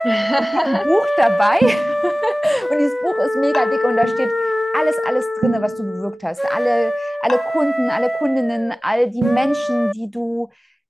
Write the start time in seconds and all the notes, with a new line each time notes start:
Already playing: E5
0.66 C#5
0.78 D5
1.61 D5, taiko high
2.60 B4
3.07 A4
3.55 taiko rim
4.03 taiko high
4.15 A#4
4.44 A4
4.75 A#4
5.05 A4
5.43 taiko high
6.38 C#5
6.51 D5
7.30 E5, taiko rim
9.22 D5, taiko high